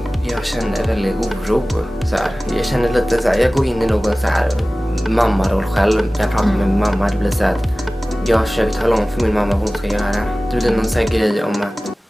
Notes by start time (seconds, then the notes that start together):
Already playing: G1 A3 B3 D4 E4 F#4 A4 B4 D5 F#5
0.06 cross-stick
0.14 kick
0.29 cross-stick, closed hi-hat
0.37 D1, cross-stick
0.52 cross-stick, closed hi-hat
0.59 A3 B3 D4 F#4, closed hi-hat
0.76 closed hi-hat
0.81 D1 A3 C4, kick
0.86 E4 F#4
1.23 closed hi-hat
1.31 cross-stick
1.47 closed hi-hat
1.65 A3 C4
1.70 E4 F#4, kick, cross-stick, closed hi-hat
2.01 kick
2.17 closed hi-hat
2.25 cross-stick
2.40 cross-stick, closed hi-hat
2.46 A3 C4 E4, closed hi-hat
2.50 F#4
2.64 A3, closed hi-hat
2.69 D1 C4 E4
2.75 F#4
3.10 closed hi-hat
3.18 cross-stick
3.33 closed hi-hat
3.42 kick
3.52 A3 C4
3.57 E4 F#4, kick, cross-stick, closed hi-hat
3.81 cross-stick
3.89 kick
4.04 D2, cross-stick, closed hi-hat
4.12 C2, cross-stick
4.27 cross-stick, closed hi-hat
4.35 closed hi-hat
4.50 closed hi-hat
4.55 B3 C4
4.59 A1 E4 F#4, kick
4.98 closed hi-hat
5.06 cross-stick
5.21 closed hi-hat
5.40 B3 C4
5.44 E4, kick, cross-stick, closed hi-hat
5.48 F#4
5.76 kick
5.91 closed hi-hat
5.99 cross-stick
6.15 cross-stick, closed hi-hat
6.21 B3 C4 E4 F#4, closed hi-hat
6.38 closed hi-hat
6.42 B3 C4
6.46 A1 E4 F#4
6.85 closed hi-hat
6.93 cross-stick
7.09 closed hi-hat
7.27 B3 C4
7.32 E4 F#4, kick, cross-stick, closed hi-hat
7.55 cross-stick
7.64 kick
7.79 cross-stick, closed hi-hat
7.87 E1, cross-stick
8.03 cross-stick, closed hi-hat
8.08 B3 C4 E4, closed hi-hat
8.12 F#4
8.26 G3, closed hi-hat
8.32 E1 B3 D4, kick
8.37 F#4
8.73 closed hi-hat
8.81 cross-stick
8.96 closed hi-hat
9.15 G3 B3
9.20 D4 F#4, kick, cross-stick, closed hi-hat
9.51 kick
9.67 closed hi-hat
9.75 cross-stick
9.90 cross-stick, closed hi-hat
9.96 G3 B3 D4 F#4, closed hi-hat
10.13 closed hi-hat
10.18 E1 G3 B3
10.23 D4 F#4
10.61 closed hi-hat
10.68 cross-stick
10.84 closed hi-hat
10.92 kick
11.02 G3 B3
11.07 D4 F#4, kick, cross-stick, closed hi-hat
11.30 cross-stick
11.54 cross-stick, closed hi-hat
11.62 cross-stick
11.77 cross-stick, closed hi-hat
11.83 G3 B3 D4 F#4, closed hi-hat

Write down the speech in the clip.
jag känner väldigt oro. Så här. Jag känner lite så här, jag går in i någon så här mammaroll själv när jag pratar Mm. med min mamma. Det blir så här att jag försöker tala om för min mamma vad hon ska göra. Det blir någon så här grej om att